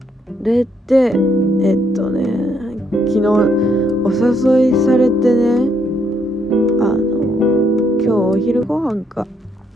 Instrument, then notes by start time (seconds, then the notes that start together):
tine electric piano
1.13 G3 C4 D4 E4 B4
2.92 G#3 D4 E4 G4 C5
3.36 G#3 D4 E4 G4 C5
4.71 G#3 D4 E4 G4 C5
6.50 A3 C4 E4 G4 B4
7.40 A3 C4 E4 G4 B4